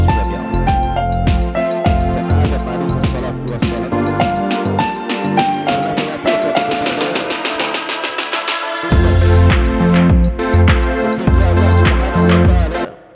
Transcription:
Already playing: F1 C4 A4, riser
0.08 F3 A3 C4 F4 A5, kick, snare
0.24 closed hi-hat
0.54 F1, closed hi-hat
0.67 G5, kick, snare
0.83 closed hi-hat
0.96 F5
1.12 closed hi-hat
1.27 F3 A3 C4 F4, kick, snare
1.42 closed hi-hat
1.55 F3 A3 C4 F4 E5
1.71 closed hi-hat
1.85 F1 F3 A3 C4 F4 F5, kick, snare
2.01 closed hi-hat
2.30 F1, closed hi-hat
2.45 F3 A3 C4 F4, kick, snare
2.59 closed hi-hat
2.89 F1, closed hi-hat
3.04 kick, snare
3.18 closed hi-hat
3.48 closed hi-hat
3.62 F3 A3 C4 F4, kick, snare
3.77 closed hi-hat
3.92 G1 G3 A#3 D4 F4 A4 A#4
4.07 closed hi-hat
4.20 F5, kick, snare, shaker
4.36 closed hi-hat, shaker
4.51 snare, open hi-hat, shaker
4.65 G1, closed hi-hat, shaker
4.79 G3 A#3 D4 F4 A5, kick, snare, clap, shaker
4.95 closed hi-hat, shaker
5.10 snare, open hi-hat, shaker
5.24 G1, closed hi-hat, shaker
5.37 G5, kick, snare, shaker
5.54 closed hi-hat, shaker
5.67 F5, snare, open hi-hat, shaker
5.83 closed hi-hat, shaker
5.97 G3 A#3 D4 F4, kick, snare, clap, shaker
6.12 closed hi-hat, shaker
6.26 G3 A#3 D4 F4 E5, snare, open hi-hat, shaker
6.42 closed hi-hat, shaker
6.55 D2 D3 E3 F3 A3 D4 F5, kick, snare, shaker
6.71 snare, closed hi-hat, shaker
6.86 snare, open hi-hat, shaker
7.01 D2, snare, closed hi-hat, shaker
7.15 F3 A3 D4 E4, kick, snare, clap, shaker
7.30 snare, closed hi-hat, shaker
7.45 snare, open hi-hat, shaker
7.60 D2, snare, closed hi-hat, shaker
7.74 kick, snare, shaker
7.89 snare, closed hi-hat, shaker
8.04 snare, open hi-hat, shaker
8.18 snare, closed hi-hat, shaker
8.33 F3 A3 D4 E4, snare, clap, shaker
8.48 snare, closed hi-hat, shaker
8.62 F3 A3 D4 E4, open hi-hat, shaker
8.77 closed hi-hat, shaker
8.92 F2 A3 C4 F4 A4 C5, kick, crash, impact, shaker
9.07 closed hi-hat, shaker
9.21 A3 C4 F4 A4 C5, open hi-hat, shaker
9.36 closed hi-hat, shaker
9.51 kick, clap, shaker
9.65 closed hi-hat, shaker
9.80 F2, open hi-hat, shaker
9.95 clap, closed hi-hat, shaker
10.10 kick, shaker
10.24 closed hi-hat, shaker
10.39 A3 C4 F4 A4 C5, open hi-hat, shaker
10.54 F2, closed hi-hat, shaker
10.68 A3 C4 F4 A4 C5, kick, clap, shaker
10.83 closed hi-hat, shaker
10.98 open hi-hat, shaker
11.13 closed hi-hat, shaker
11.27 F2 A3 C4 D4 F4 A4 C5, kick, shaker
11.42 closed hi-hat, shaker
11.56 A3 C4 F4 A4 C5, open hi-hat, shaker
11.71 closed hi-hat, shaker
11.86 kick, clap, shaker
12.01 closed hi-hat, shaker
12.15 F2, open hi-hat, shaker
12.30 clap, closed hi-hat, shaker
12.45 kick, shaker
12.60 closed hi-hat, shaker
12.74 A3 C4 F4 A4 C5, open hi-hat, shaker

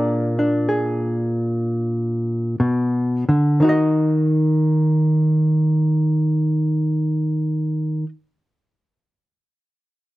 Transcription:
Already playing: A#2 A#3 D4 G#4 D5
0.39 D4
0.69 G#4
2.60 B2
3.29 D3
3.60 D#3 D#4
3.64 F#4
3.69 D#5

